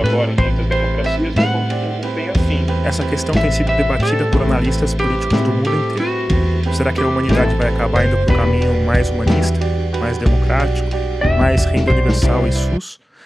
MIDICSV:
0, 0, Header, 1, 7, 480
1, 0, Start_track
1, 0, Tempo, 658617
1, 278, Time_signature, 12, 3, 24, 8
1, 9318, End_track
2, 0, Start_track
2, 0, Title_t, "Electric slide guitar"
2, 0, Program_c, 0, 29
2, 28, Note_on_c, 0, 71, 80
2, 94, Note_off_c, 0, 71, 0
2, 278, Note_on_c, 0, 72, 88
2, 343, Note_off_c, 0, 72, 0
2, 518, Note_on_c, 0, 72, 98
2, 765, Note_off_c, 0, 72, 0
2, 773, Note_on_c, 0, 76, 83
2, 836, Note_off_c, 0, 76, 0
2, 1002, Note_on_c, 0, 78, 83
2, 1511, Note_off_c, 0, 78, 0
2, 2452, Note_on_c, 0, 76, 95
2, 2680, Note_off_c, 0, 76, 0
2, 2689, Note_on_c, 0, 76, 98
2, 2931, Note_off_c, 0, 76, 0
2, 2934, Note_on_c, 0, 69, 93
2, 3617, Note_off_c, 0, 69, 0
2, 3641, Note_on_c, 0, 67, 81
2, 4090, Note_off_c, 0, 67, 0
2, 4131, Note_on_c, 0, 67, 76
2, 4369, Note_off_c, 0, 67, 0
2, 4372, Note_on_c, 0, 66, 70
2, 4816, Note_off_c, 0, 66, 0
2, 5087, Note_on_c, 0, 67, 72
2, 5321, Note_off_c, 0, 67, 0
2, 5324, Note_on_c, 0, 69, 73
2, 5801, Note_on_c, 0, 72, 81
2, 5815, Note_off_c, 0, 69, 0
2, 6022, Note_off_c, 0, 72, 0
2, 6050, Note_on_c, 0, 71, 96
2, 8173, Note_on_c, 0, 76, 94
2, 8267, Note_off_c, 0, 71, 0
2, 8655, Note_on_c, 0, 72, 96
2, 8679, Note_off_c, 0, 76, 0
2, 9318, Note_off_c, 0, 72, 0
2, 9318, End_track
3, 0, Start_track
3, 0, Title_t, "Grand piano"
3, 0, Program_c, 1, 0
3, 35, Note_on_c, 1, 60, 48
3, 38, Note_on_c, 1, 67, 46
3, 49, Note_on_c, 1, 69, 58
3, 217, Note_off_c, 1, 60, 0
3, 218, Note_off_c, 1, 67, 0
3, 224, Note_off_c, 1, 69, 0
3, 272, Note_on_c, 1, 60, 59
3, 277, Note_on_c, 1, 67, 57
3, 282, Note_on_c, 1, 71, 72
3, 455, Note_off_c, 1, 60, 0
3, 457, Note_off_c, 1, 67, 0
3, 460, Note_off_c, 1, 71, 0
3, 523, Note_on_c, 1, 60, 49
3, 528, Note_on_c, 1, 71, 57
3, 529, Note_on_c, 1, 67, 46
3, 701, Note_off_c, 1, 60, 0
3, 703, Note_off_c, 1, 71, 0
3, 704, Note_off_c, 1, 67, 0
3, 751, Note_on_c, 1, 60, 55
3, 758, Note_on_c, 1, 67, 49
3, 759, Note_on_c, 1, 71, 58
3, 935, Note_off_c, 1, 60, 0
3, 938, Note_off_c, 1, 67, 0
3, 939, Note_off_c, 1, 71, 0
3, 991, Note_on_c, 1, 60, 55
3, 995, Note_on_c, 1, 67, 50
3, 997, Note_on_c, 1, 71, 64
3, 1175, Note_off_c, 1, 60, 0
3, 1177, Note_off_c, 1, 67, 0
3, 1178, Note_off_c, 1, 71, 0
3, 1237, Note_on_c, 1, 60, 55
3, 1244, Note_on_c, 1, 67, 51
3, 1248, Note_on_c, 1, 74, 60
3, 1418, Note_off_c, 1, 60, 0
3, 1421, Note_off_c, 1, 67, 0
3, 1423, Note_off_c, 1, 74, 0
3, 1476, Note_on_c, 1, 60, 53
3, 1483, Note_on_c, 1, 67, 50
3, 1485, Note_on_c, 1, 71, 61
3, 1657, Note_off_c, 1, 60, 0
3, 1661, Note_off_c, 1, 67, 0
3, 1662, Note_off_c, 1, 71, 0
3, 1726, Note_on_c, 1, 60, 58
3, 1730, Note_on_c, 1, 67, 51
3, 1736, Note_on_c, 1, 71, 61
3, 1902, Note_off_c, 1, 60, 0
3, 1904, Note_off_c, 1, 67, 0
3, 1907, Note_off_c, 1, 71, 0
3, 1953, Note_on_c, 1, 60, 69
3, 1957, Note_on_c, 1, 67, 64
3, 1961, Note_on_c, 1, 71, 75
3, 2136, Note_off_c, 1, 60, 0
3, 2138, Note_off_c, 1, 67, 0
3, 2140, Note_off_c, 1, 71, 0
3, 2186, Note_on_c, 1, 60, 68
3, 2194, Note_on_c, 1, 67, 56
3, 2199, Note_on_c, 1, 71, 67
3, 2372, Note_off_c, 1, 60, 0
3, 2376, Note_off_c, 1, 67, 0
3, 2379, Note_off_c, 1, 71, 0
3, 2430, Note_on_c, 1, 67, 52
3, 2431, Note_on_c, 1, 60, 51
3, 2440, Note_on_c, 1, 71, 62
3, 2614, Note_off_c, 1, 67, 0
3, 2615, Note_off_c, 1, 60, 0
3, 2619, Note_off_c, 1, 71, 0
3, 2671, Note_on_c, 1, 60, 59
3, 2672, Note_on_c, 1, 67, 54
3, 2676, Note_on_c, 1, 71, 61
3, 2855, Note_off_c, 1, 60, 0
3, 2855, Note_off_c, 1, 67, 0
3, 2857, Note_off_c, 1, 71, 0
3, 2911, Note_on_c, 1, 60, 54
3, 2918, Note_on_c, 1, 67, 51
3, 2922, Note_on_c, 1, 74, 53
3, 3095, Note_off_c, 1, 60, 0
3, 3098, Note_off_c, 1, 67, 0
3, 3100, Note_off_c, 1, 74, 0
3, 3143, Note_on_c, 1, 60, 68
3, 3153, Note_on_c, 1, 67, 58
3, 3160, Note_on_c, 1, 71, 70
3, 3331, Note_off_c, 1, 60, 0
3, 3335, Note_off_c, 1, 67, 0
3, 3339, Note_off_c, 1, 71, 0
3, 3389, Note_on_c, 1, 60, 54
3, 3398, Note_on_c, 1, 67, 50
3, 3404, Note_on_c, 1, 71, 58
3, 3574, Note_off_c, 1, 60, 0
3, 3578, Note_off_c, 1, 67, 0
3, 3581, Note_off_c, 1, 71, 0
3, 3637, Note_on_c, 1, 60, 51
3, 3639, Note_on_c, 1, 67, 48
3, 3645, Note_on_c, 1, 71, 63
3, 3817, Note_off_c, 1, 60, 0
3, 3818, Note_off_c, 1, 67, 0
3, 3821, Note_off_c, 1, 71, 0
3, 3879, Note_on_c, 1, 60, 57
3, 3881, Note_on_c, 1, 67, 56
3, 3889, Note_on_c, 1, 71, 67
3, 4058, Note_off_c, 1, 60, 0
3, 4059, Note_off_c, 1, 67, 0
3, 4063, Note_off_c, 1, 71, 0
3, 4117, Note_on_c, 1, 60, 55
3, 4126, Note_on_c, 1, 67, 52
3, 4130, Note_on_c, 1, 69, 58
3, 4298, Note_off_c, 1, 60, 0
3, 4302, Note_off_c, 1, 67, 0
3, 4304, Note_off_c, 1, 69, 0
3, 4362, Note_on_c, 1, 60, 54
3, 4363, Note_on_c, 1, 67, 51
3, 4367, Note_on_c, 1, 71, 65
3, 4540, Note_off_c, 1, 60, 0
3, 4540, Note_off_c, 1, 67, 0
3, 4542, Note_off_c, 1, 71, 0
3, 4598, Note_on_c, 1, 60, 51
3, 4608, Note_on_c, 1, 67, 45
3, 4613, Note_on_c, 1, 71, 55
3, 4778, Note_off_c, 1, 60, 0
3, 4783, Note_off_c, 1, 67, 0
3, 4786, Note_off_c, 1, 71, 0
3, 4847, Note_on_c, 1, 60, 58
3, 4853, Note_on_c, 1, 67, 54
3, 4860, Note_on_c, 1, 71, 64
3, 5022, Note_off_c, 1, 60, 0
3, 5025, Note_off_c, 1, 67, 0
3, 5029, Note_off_c, 1, 71, 0
3, 5075, Note_on_c, 1, 60, 50
3, 5080, Note_on_c, 1, 67, 48
3, 5085, Note_on_c, 1, 71, 60
3, 5256, Note_off_c, 1, 60, 0
3, 5259, Note_off_c, 1, 67, 0
3, 5261, Note_off_c, 1, 71, 0
3, 5312, Note_on_c, 1, 60, 55
3, 5318, Note_on_c, 1, 67, 49
3, 5325, Note_on_c, 1, 71, 57
3, 5495, Note_off_c, 1, 60, 0
3, 5498, Note_off_c, 1, 67, 0
3, 5501, Note_off_c, 1, 71, 0
3, 5558, Note_on_c, 1, 60, 54
3, 5561, Note_on_c, 1, 67, 49
3, 5569, Note_on_c, 1, 71, 56
3, 5737, Note_off_c, 1, 60, 0
3, 5739, Note_off_c, 1, 67, 0
3, 5743, Note_off_c, 1, 71, 0
3, 5790, Note_on_c, 1, 60, 53
3, 5795, Note_on_c, 1, 67, 50
3, 5802, Note_on_c, 1, 72, 54
3, 5973, Note_off_c, 1, 60, 0
3, 5976, Note_off_c, 1, 67, 0
3, 5980, Note_off_c, 1, 72, 0
3, 6034, Note_on_c, 1, 66, 63
3, 6040, Note_on_c, 1, 67, 63
3, 6043, Note_on_c, 1, 74, 70
3, 6215, Note_off_c, 1, 66, 0
3, 6219, Note_off_c, 1, 67, 0
3, 6220, Note_off_c, 1, 74, 0
3, 6266, Note_on_c, 1, 66, 57
3, 6272, Note_on_c, 1, 67, 46
3, 6276, Note_on_c, 1, 74, 57
3, 6451, Note_off_c, 1, 66, 0
3, 6454, Note_off_c, 1, 67, 0
3, 6457, Note_off_c, 1, 74, 0
3, 6512, Note_on_c, 1, 66, 53
3, 6517, Note_on_c, 1, 74, 61
3, 6518, Note_on_c, 1, 67, 46
3, 6694, Note_off_c, 1, 66, 0
3, 6697, Note_off_c, 1, 67, 0
3, 6697, Note_off_c, 1, 74, 0
3, 6754, Note_on_c, 1, 66, 64
3, 6766, Note_on_c, 1, 67, 63
3, 6770, Note_on_c, 1, 76, 76
3, 6935, Note_off_c, 1, 66, 0
3, 6941, Note_off_c, 1, 67, 0
3, 6943, Note_off_c, 1, 76, 0
3, 6996, Note_on_c, 1, 66, 60
3, 7003, Note_on_c, 1, 67, 55
3, 7005, Note_on_c, 1, 74, 73
3, 7176, Note_off_c, 1, 66, 0
3, 7180, Note_off_c, 1, 67, 0
3, 7180, Note_off_c, 1, 74, 0
3, 7235, Note_on_c, 1, 66, 69
3, 7236, Note_on_c, 1, 67, 59
3, 7240, Note_on_c, 1, 71, 74
3, 7415, Note_off_c, 1, 66, 0
3, 7416, Note_off_c, 1, 67, 0
3, 7418, Note_off_c, 1, 71, 0
3, 7472, Note_on_c, 1, 66, 54
3, 7479, Note_on_c, 1, 67, 53
3, 7480, Note_on_c, 1, 74, 61
3, 7654, Note_off_c, 1, 66, 0
3, 7658, Note_off_c, 1, 67, 0
3, 7658, Note_off_c, 1, 74, 0
3, 7710, Note_on_c, 1, 66, 65
3, 7717, Note_on_c, 1, 67, 62
3, 7717, Note_on_c, 1, 74, 76
3, 7893, Note_off_c, 1, 66, 0
3, 7896, Note_off_c, 1, 67, 0
3, 7896, Note_off_c, 1, 74, 0
3, 7954, Note_on_c, 1, 66, 63
3, 7962, Note_on_c, 1, 67, 53
3, 7969, Note_on_c, 1, 74, 69
3, 8135, Note_off_c, 1, 66, 0
3, 8139, Note_off_c, 1, 67, 0
3, 8142, Note_off_c, 1, 74, 0
3, 8191, Note_on_c, 1, 66, 56
3, 8197, Note_on_c, 1, 67, 49
3, 8205, Note_on_c, 1, 74, 60
3, 8374, Note_off_c, 1, 66, 0
3, 8376, Note_off_c, 1, 67, 0
3, 8380, Note_off_c, 1, 74, 0
3, 8432, Note_on_c, 1, 66, 55
3, 8438, Note_on_c, 1, 67, 48
3, 8445, Note_on_c, 1, 74, 63
3, 8614, Note_off_c, 1, 66, 0
3, 8617, Note_off_c, 1, 67, 0
3, 8620, Note_off_c, 1, 74, 0
3, 8659, Note_on_c, 1, 66, 50
3, 8665, Note_on_c, 1, 67, 42
3, 8671, Note_on_c, 1, 74, 60
3, 8847, Note_off_c, 1, 66, 0
3, 8850, Note_off_c, 1, 67, 0
3, 8853, Note_off_c, 1, 74, 0
3, 8908, Note_on_c, 1, 64, 60
3, 8915, Note_on_c, 1, 71, 60
3, 8921, Note_on_c, 1, 74, 67
3, 9092, Note_off_c, 1, 64, 0
3, 9095, Note_off_c, 1, 71, 0
3, 9098, Note_off_c, 1, 74, 0
3, 9134, Note_on_c, 1, 64, 54
3, 9141, Note_on_c, 1, 71, 48
3, 9151, Note_on_c, 1, 74, 63
3, 9318, Note_off_c, 1, 64, 0
3, 9318, Note_off_c, 1, 71, 0
3, 9318, Note_off_c, 1, 74, 0
3, 9318, End_track
4, 0, Start_track
4, 0, Title_t, "Tonewheel organ"
4, 0, Program_c, 2, 16
4, 0, Note_on_c, 2, 55, 63
4, 0, Note_on_c, 2, 57, 71
4, 0, Note_on_c, 2, 60, 66
4, 0, Note_on_c, 2, 64, 68
4, 244, Note_off_c, 2, 64, 0
4, 245, Note_off_c, 2, 57, 0
4, 246, Note_off_c, 2, 60, 0
4, 248, Note_off_c, 2, 55, 0
4, 260, Note_on_c, 2, 57, 69
4, 262, Note_on_c, 2, 60, 71
4, 265, Note_on_c, 2, 55, 69
4, 272, Note_on_c, 2, 64, 64
4, 3121, Note_off_c, 2, 57, 0
4, 3121, Note_off_c, 2, 60, 0
4, 3123, Note_off_c, 2, 55, 0
4, 3126, Note_off_c, 2, 64, 0
4, 3146, Note_on_c, 2, 57, 71
4, 3152, Note_on_c, 2, 55, 62
4, 3155, Note_on_c, 2, 60, 70
4, 3160, Note_on_c, 2, 64, 68
4, 6002, Note_off_c, 2, 57, 0
4, 6005, Note_off_c, 2, 55, 0
4, 6007, Note_off_c, 2, 60, 0
4, 6009, Note_off_c, 2, 64, 0
4, 6038, Note_on_c, 2, 55, 65
4, 6039, Note_on_c, 2, 62, 67
4, 6042, Note_on_c, 2, 66, 66
4, 8887, Note_off_c, 2, 55, 0
4, 8888, Note_off_c, 2, 62, 0
4, 8889, Note_off_c, 2, 66, 0
4, 8906, Note_on_c, 2, 50, 69
4, 8907, Note_on_c, 2, 64, 64
4, 8907, Note_on_c, 2, 67, 65
4, 8914, Note_on_c, 2, 60, 68
4, 9318, Note_off_c, 2, 50, 0
4, 9318, Note_off_c, 2, 60, 0
4, 9318, Note_off_c, 2, 64, 0
4, 9318, Note_off_c, 2, 67, 0
4, 9318, End_track
5, 0, Start_track
5, 0, Title_t, "Clean electric guitar"
5, 0, Program_c, 3, 27
5, 3156, Note_on_c, 3, 55, 69
5, 3157, Note_on_c, 3, 45, 67
5, 3165, Note_on_c, 3, 64, 81
5, 3166, Note_on_c, 3, 60, 76
5, 3301, Note_off_c, 3, 45, 0
5, 3301, Note_off_c, 3, 55, 0
5, 3305, Note_off_c, 3, 64, 0
5, 3306, Note_off_c, 3, 60, 0
5, 3884, Note_on_c, 3, 64, 64
5, 3888, Note_on_c, 3, 60, 72
5, 3895, Note_on_c, 3, 55, 67
5, 3898, Note_on_c, 3, 45, 62
5, 4025, Note_off_c, 3, 64, 0
5, 4027, Note_off_c, 3, 60, 0
5, 4031, Note_off_c, 3, 55, 0
5, 4032, Note_off_c, 3, 45, 0
5, 5318, Note_on_c, 3, 64, 77
5, 5319, Note_on_c, 3, 55, 61
5, 5321, Note_on_c, 3, 60, 70
5, 5328, Note_on_c, 3, 45, 66
5, 5461, Note_off_c, 3, 64, 0
5, 5462, Note_off_c, 3, 55, 0
5, 5463, Note_off_c, 3, 60, 0
5, 5467, Note_off_c, 3, 45, 0
5, 6045, Note_on_c, 3, 52, 64
5, 6048, Note_on_c, 3, 59, 72
5, 6056, Note_on_c, 3, 62, 68
5, 6056, Note_on_c, 3, 67, 74
5, 6185, Note_off_c, 3, 52, 0
5, 6186, Note_off_c, 3, 59, 0
5, 6190, Note_off_c, 3, 62, 0
5, 6190, Note_off_c, 3, 67, 0
5, 6754, Note_on_c, 3, 67, 75
5, 6761, Note_on_c, 3, 62, 73
5, 6762, Note_on_c, 3, 59, 72
5, 6767, Note_on_c, 3, 52, 61
5, 6899, Note_off_c, 3, 67, 0
5, 6903, Note_off_c, 3, 59, 0
5, 6903, Note_off_c, 3, 62, 0
5, 6906, Note_off_c, 3, 52, 0
5, 8184, Note_on_c, 3, 67, 68
5, 8187, Note_on_c, 3, 62, 71
5, 8193, Note_on_c, 3, 59, 62
5, 8197, Note_on_c, 3, 52, 60
5, 8334, Note_off_c, 3, 67, 0
5, 8335, Note_off_c, 3, 62, 0
5, 8338, Note_off_c, 3, 59, 0
5, 8340, Note_off_c, 3, 52, 0
5, 8911, Note_on_c, 3, 48, 68
5, 8919, Note_on_c, 3, 64, 72
5, 8920, Note_on_c, 3, 59, 69
5, 8927, Note_on_c, 3, 67, 79
5, 9057, Note_off_c, 3, 48, 0
5, 9061, Note_off_c, 3, 64, 0
5, 9062, Note_off_c, 3, 59, 0
5, 9065, Note_off_c, 3, 67, 0
5, 9318, End_track
6, 0, Start_track
6, 0, Title_t, "Fingered electric bass"
6, 0, Program_c, 4, 33
6, 27, Note_on_c, 4, 45, 79
6, 253, Note_off_c, 4, 45, 0
6, 280, Note_on_c, 4, 33, 98
6, 970, Note_off_c, 4, 33, 0
6, 992, Note_on_c, 4, 45, 84
6, 1686, Note_off_c, 4, 45, 0
6, 1713, Note_on_c, 4, 40, 88
6, 2407, Note_off_c, 4, 40, 0
6, 2428, Note_on_c, 4, 33, 86
6, 2884, Note_off_c, 4, 33, 0
6, 2909, Note_on_c, 4, 45, 84
6, 3134, Note_off_c, 4, 45, 0
6, 3152, Note_on_c, 4, 33, 100
6, 3846, Note_off_c, 4, 33, 0
6, 3870, Note_on_c, 4, 45, 91
6, 4565, Note_off_c, 4, 45, 0
6, 4591, Note_on_c, 4, 40, 86
6, 5285, Note_off_c, 4, 40, 0
6, 5309, Note_on_c, 4, 33, 78
6, 5764, Note_off_c, 4, 33, 0
6, 5789, Note_on_c, 4, 30, 81
6, 6013, Note_off_c, 4, 30, 0
6, 6041, Note_on_c, 4, 28, 103
6, 6729, Note_off_c, 4, 28, 0
6, 6749, Note_on_c, 4, 40, 87
6, 7443, Note_off_c, 4, 40, 0
6, 7476, Note_on_c, 4, 35, 87
6, 8166, Note_off_c, 4, 35, 0
6, 8195, Note_on_c, 4, 28, 80
6, 8646, Note_off_c, 4, 28, 0
6, 8675, Note_on_c, 4, 35, 74
6, 8896, Note_off_c, 4, 35, 0
6, 8913, Note_on_c, 4, 36, 99
6, 9318, Note_off_c, 4, 36, 0
6, 9318, End_track
7, 0, Start_track
7, 0, Title_t, "Drums"
7, 40, Note_on_c, 9, 51, 59
7, 58, Note_on_c, 9, 38, 31
7, 112, Note_off_c, 9, 51, 0
7, 131, Note_off_c, 9, 38, 0
7, 278, Note_on_c, 9, 51, 73
7, 280, Note_on_c, 9, 36, 106
7, 350, Note_off_c, 9, 51, 0
7, 353, Note_off_c, 9, 36, 0
7, 524, Note_on_c, 9, 51, 52
7, 597, Note_off_c, 9, 51, 0
7, 759, Note_on_c, 9, 51, 55
7, 831, Note_off_c, 9, 51, 0
7, 993, Note_on_c, 9, 51, 72
7, 1012, Note_on_c, 9, 38, 102
7, 1066, Note_off_c, 9, 51, 0
7, 1085, Note_off_c, 9, 38, 0
7, 1239, Note_on_c, 9, 51, 64
7, 1312, Note_off_c, 9, 51, 0
7, 1476, Note_on_c, 9, 51, 60
7, 1549, Note_off_c, 9, 51, 0
7, 1709, Note_on_c, 9, 51, 83
7, 1715, Note_on_c, 9, 36, 109
7, 1782, Note_off_c, 9, 51, 0
7, 1788, Note_off_c, 9, 36, 0
7, 1953, Note_on_c, 9, 51, 53
7, 2025, Note_off_c, 9, 51, 0
7, 2194, Note_on_c, 9, 51, 59
7, 2267, Note_off_c, 9, 51, 0
7, 2427, Note_on_c, 9, 51, 76
7, 2446, Note_on_c, 9, 38, 104
7, 2499, Note_off_c, 9, 51, 0
7, 2518, Note_off_c, 9, 38, 0
7, 2674, Note_on_c, 9, 51, 59
7, 2747, Note_off_c, 9, 51, 0
7, 2914, Note_on_c, 9, 51, 64
7, 2986, Note_off_c, 9, 51, 0
7, 3152, Note_on_c, 9, 51, 78
7, 3154, Note_on_c, 9, 36, 106
7, 3225, Note_off_c, 9, 51, 0
7, 3227, Note_off_c, 9, 36, 0
7, 3385, Note_on_c, 9, 51, 61
7, 3458, Note_off_c, 9, 51, 0
7, 3635, Note_on_c, 9, 51, 59
7, 3708, Note_off_c, 9, 51, 0
7, 3864, Note_on_c, 9, 51, 77
7, 3883, Note_on_c, 9, 38, 104
7, 3937, Note_off_c, 9, 51, 0
7, 3956, Note_off_c, 9, 38, 0
7, 4115, Note_on_c, 9, 51, 70
7, 4188, Note_off_c, 9, 51, 0
7, 4352, Note_on_c, 9, 51, 62
7, 4425, Note_off_c, 9, 51, 0
7, 4588, Note_on_c, 9, 51, 90
7, 4595, Note_on_c, 9, 36, 107
7, 4661, Note_off_c, 9, 51, 0
7, 4668, Note_off_c, 9, 36, 0
7, 4834, Note_on_c, 9, 51, 54
7, 4907, Note_off_c, 9, 51, 0
7, 5072, Note_on_c, 9, 51, 54
7, 5144, Note_off_c, 9, 51, 0
7, 5313, Note_on_c, 9, 51, 77
7, 5332, Note_on_c, 9, 38, 103
7, 5386, Note_off_c, 9, 51, 0
7, 5405, Note_off_c, 9, 38, 0
7, 5549, Note_on_c, 9, 51, 57
7, 5622, Note_off_c, 9, 51, 0
7, 5798, Note_on_c, 9, 51, 60
7, 5817, Note_on_c, 9, 38, 31
7, 5871, Note_off_c, 9, 51, 0
7, 5890, Note_off_c, 9, 38, 0
7, 6034, Note_on_c, 9, 51, 68
7, 6038, Note_on_c, 9, 36, 107
7, 6107, Note_off_c, 9, 51, 0
7, 6111, Note_off_c, 9, 36, 0
7, 6281, Note_on_c, 9, 51, 58
7, 6354, Note_off_c, 9, 51, 0
7, 6519, Note_on_c, 9, 36, 76
7, 6520, Note_on_c, 9, 51, 59
7, 6591, Note_off_c, 9, 36, 0
7, 6593, Note_off_c, 9, 51, 0
7, 6759, Note_on_c, 9, 51, 78
7, 6778, Note_on_c, 9, 38, 97
7, 6831, Note_off_c, 9, 51, 0
7, 6850, Note_off_c, 9, 38, 0
7, 7006, Note_on_c, 9, 51, 65
7, 7079, Note_off_c, 9, 51, 0
7, 7244, Note_on_c, 9, 51, 62
7, 7317, Note_off_c, 9, 51, 0
7, 7477, Note_on_c, 9, 36, 114
7, 7478, Note_on_c, 9, 51, 88
7, 7550, Note_off_c, 9, 36, 0
7, 7551, Note_off_c, 9, 51, 0
7, 7723, Note_on_c, 9, 51, 59
7, 7796, Note_off_c, 9, 51, 0
7, 7952, Note_on_c, 9, 51, 60
7, 8025, Note_off_c, 9, 51, 0
7, 8196, Note_on_c, 9, 36, 60
7, 8269, Note_off_c, 9, 36, 0
7, 8318, Note_on_c, 9, 36, 56
7, 8391, Note_off_c, 9, 36, 0
7, 8437, Note_on_c, 9, 36, 78
7, 8510, Note_off_c, 9, 36, 0
7, 8574, Note_on_c, 9, 38, 69
7, 8647, Note_off_c, 9, 38, 0
7, 8673, Note_on_c, 9, 36, 84
7, 8746, Note_off_c, 9, 36, 0
7, 8809, Note_on_c, 9, 38, 85
7, 8882, Note_off_c, 9, 38, 0
7, 8904, Note_on_c, 9, 51, 70
7, 8912, Note_on_c, 9, 36, 93
7, 8977, Note_off_c, 9, 51, 0
7, 8985, Note_off_c, 9, 36, 0
7, 9149, Note_on_c, 9, 51, 57
7, 9222, Note_off_c, 9, 51, 0
7, 9318, End_track
0, 0, End_of_file